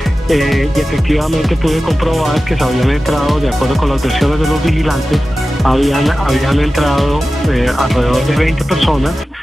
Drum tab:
HH |xxoxxxoxxxoxxxox|xxoxxxoxxxoxxxox|xxoxxxoxxxoxxxox|xxoxxxoxxxoxxxox|
SD |----o-------o---|----o-------o---|----o-------o---|----o-------o---|
BD |o---o---o---o---|o---o---o---o---|o---o---o---o---|o---o---o---o---|

HH |xxoxxxoxxxoxxxox|
SD |----o----o--o---|
BD |o---o---o---o---|